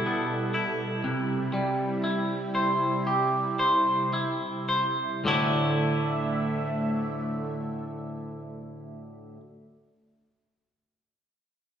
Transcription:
Already playing: analog synth pad B2 G3 E4 A4, clean electric guitar D4 E4
0.06 clean electric guitar B3
0.54 clean electric guitar E4
1.04 clean electric guitar C3, analog synth pad C3 E4
1.53 clean electric guitar G3
2.04 clean electric guitar E4
2.55 clean electric guitar C5
3.07 clean electric guitar G4
3.59 clean electric guitar C5
4.13 clean electric guitar E4
4.69 clean electric guitar C5
5.24 clean electric guitar D2 A2 D3 A3 E4, analog synth pad D3 A3 E5

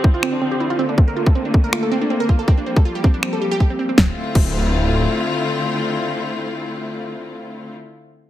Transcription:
Already playing: string section D3 F3 C4
0.04 synth arpeggio sound E4, kick
0.14 synth arpeggio sound F4
0.23 synth arpeggio sound C4, finger snap
0.33 synth arpeggio sound D4
0.42 synth arpeggio sound C4
0.51 synth arpeggio sound G4
0.60 synth arpeggio sound E4
0.70 synth arpeggio sound F4
0.79 string section A3 A#3, synth arpeggio sound C4
0.89 synth arpeggio sound D4
0.98 synth arpeggio sound C4, kick
1.08 synth arpeggio sound A#4
1.17 synth arpeggio sound F4
1.26 synth arpeggio sound A4, kick
1.35 synth arpeggio sound C4
1.45 synth arpeggio sound D4
1.54 synth arpeggio sound C4, kick
1.64 synth arpeggio sound A#4
1.73 synth arpeggio sound F4, finger snap
1.83 synth arpeggio sound A4
1.92 synth arpeggio sound C4
2.01 synth arpeggio sound D4
2.10 synth arpeggio sound C4
2.20 synth arpeggio sound A#4
2.29 synth arpeggio sound F4, kick
2.39 synth arpeggio sound A4
2.48 string section F3 G3, synth arpeggio sound C4, kick
2.58 synth arpeggio sound D4
2.66 synth arpeggio sound C4
2.76 synth arpeggio sound A4, kick
2.85 synth arpeggio sound F4
2.95 synth arpeggio sound G4
3.04 synth arpeggio sound C4, kick
3.14 synth arpeggio sound D4
3.23 synth arpeggio sound C4, finger snap
3.33 synth arpeggio sound A4
3.42 synth arpeggio sound G4
3.51 synth arpeggio sound G4
3.60 synth arpeggio sound G4, kick
3.70 synth arpeggio sound C4
3.79 synth arpeggio sound C4
3.89 synth arpeggio sound C4
3.98 detuned saw bass D1, string section D3 A3 C4 E4 F4, kick, snare
4.35 detuned saw bass D1, synth arpeggio sound C4, kick, crash

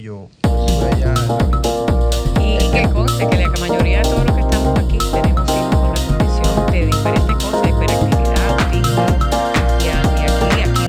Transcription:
0.44 grand piano A#3 F4 A#4 D5 G#5, analog synth pad C4, kick, tambourine
0.50 analog synth pad F4
0.57 tambourine
0.68 fm bass A#1, open hi-hat, tambourine
0.81 grand piano A#3 F4 A#4 D5 G#5, tambourine, high conga
0.86 analog synth pad A#4
0.92 kick, tambourine
1.05 fm bass A#2, tambourine
1.15 open hi-hat, tambourine, high conga, high woodblock
1.20 analog synth pad D5
1.29 grand piano A#3 F4 A#4 D5 G#5, tambourine
1.40 fm bass A#1, kick, tambourine
1.53 tambourine, high conga, high woodblock
1.64 grand piano A#3 F4 A#4 D5 G#5, open hi-hat, tambourine
1.77 tambourine
1.87 fm bass A#1, grand piano F4 A#4 D5 G#5, kick, tambourine, high conga
2.01 tambourine
2.12 open hi-hat, tambourine
2.25 fm bass F1, tambourine, high conga
2.35 grand piano A#3 D#4 A#4 D5 G5, kick, tambourine
2.49 tambourine
2.60 fm bass A#1, open hi-hat, tambourine
2.73 grand piano A#3 D#4 A#4 D5 G5, tambourine, high conga
2.84 kick, tambourine
2.96 fm bass A#2, tambourine
3.08 open hi-hat, tambourine, high woodblock
3.21 grand piano A#3 D#4 A#4 D5 G5, tambourine
3.32 fm bass A#1, kick, open hi-hat, tambourine
3.45 tambourine, high conga, high woodblock
3.56 open hi-hat, tambourine
3.68 grand piano A#3 D#4 A#4 D5 A#5, tambourine
3.79 fm bass A#1, kick, tambourine, high conga
3.93 tambourine
4.04 grand piano C3 D#4 A#4 D5 G5, open hi-hat, tambourine
4.16 fm bass F1, tambourine, high conga
4.28 grand piano C3 D#4 A#4 C5 G5, kick, tambourine
4.41 tambourine
4.52 fm bass C2, open hi-hat, tambourine
4.64 grand piano C3 D#4 A#4 C5 G5, tambourine, high conga
4.76 kick, tambourine
4.87 fm bass G1, analog synth pad D#5, tambourine
5.00 open hi-hat, tambourine, high woodblock
5.13 grand piano C3 D#4 A#4 C5 G5, tambourine
5.24 fm bass C2, kick, tambourine
5.37 tambourine, high conga, high woodblock
5.48 grand piano C3 D#4 A#4 C5 G5, open hi-hat, tambourine
5.62 tambourine
5.71 fm bass C2, grand piano C3 D#4 A#4 C5 G5, kick, tambourine, high conga
5.84 tambourine
5.96 open hi-hat, tambourine
6.09 fm bass G1, tambourine, high conga
6.20 grand piano G#3 F4 C5 D#5 G#5, kick, tambourine
6.33 tambourine
6.44 fm bass G#1, open hi-hat, tambourine
6.57 grand piano G#3 F4 C5 D#5 G#5, tambourine, high conga
6.68 kick, tambourine
6.81 fm bass G#2, tambourine
6.92 open hi-hat, tambourine, high conga, high woodblock
7.05 grand piano G#3 F4 C5 D#5 G#5, tambourine
7.16 fm bass G#1, kick, open hi-hat, tambourine
7.29 tambourine, high conga, high woodblock
7.40 open hi-hat, tambourine
7.53 grand piano G#3 F4 C5 D#5 A#5, tambourine
7.64 fm bass G#2, kick, tambourine, high conga
7.77 tambourine
7.88 grand piano A#3 F4 C5 D#5 G#5, open hi-hat, tambourine
8.01 fm bass G#2, tambourine, high conga
8.12 grand piano A#3 F4 A#4 D5 G#5, string machine F5 G6, kick, closed hi-hat, tambourine
8.25 closed hi-hat, tambourine
8.31 analog synth pad D5
8.36 fm bass A#1, open hi-hat, tambourine
8.49 grand piano A#3 F4 A#4 D5 G#5, closed hi-hat, tambourine, high conga
8.60 kick, clap, closed hi-hat, tambourine
8.73 fm bass A#2, closed hi-hat, tambourine
8.84 open hi-hat, tambourine, high conga, high woodblock
8.97 grand piano A#3 F4 A#4 D5 G#5, tambourine
9.07 fm bass A#1, kick, closed hi-hat, tambourine
9.20 closed hi-hat, tambourine, high conga, high woodblock
9.32 grand piano A#3 F4 A#4 D5 G#5, open hi-hat, tambourine
9.45 tambourine
9.55 fm bass A#1, grand piano F4 A#4, kick, clap, closed hi-hat, tambourine, high conga
9.68 closed hi-hat, tambourine
9.80 open hi-hat, tambourine
9.93 fm bass F1, closed hi-hat, tambourine, high conga
10.04 grand piano A#3 D#4 A#4 D5 G5, kick, closed hi-hat, tambourine
10.16 closed hi-hat, tambourine
10.28 fm bass A#1, open hi-hat, tambourine
10.41 grand piano A#3 D#4 A#4 D5 G5, closed hi-hat, tambourine, high conga
10.52 kick, clap, closed hi-hat, tambourine
10.65 fm bass A#2, closed hi-hat, tambourine
10.75 open hi-hat, tambourine, high woodblock

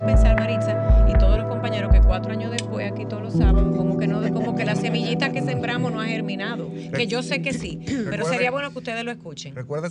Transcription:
Already playing: tine electric piano A2 A3 G4 B4 D5, string section D3 G3 A3 B3 E4, alto saxophone E5
0.14 kick
0.38 finger snap
0.89 kick
1.15 finger snap, kick
1.91 kick
3.34 tine electric piano E3
3.39 tine electric piano B3
3.43 string section E3 G3 B3 D4 F#5, tine electric piano F#4, kick, crash
3.49 tine electric piano G4
3.54 tine electric piano D5

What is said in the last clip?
pensar, Maritza, y todos los compañeros, que cuatro años después, aquí todos los sábados, como que no, como que la semillita que sembramos no ha germinado. Que yo sé que sí, pero sería bueno que ustedes lo escuchen. Recuerda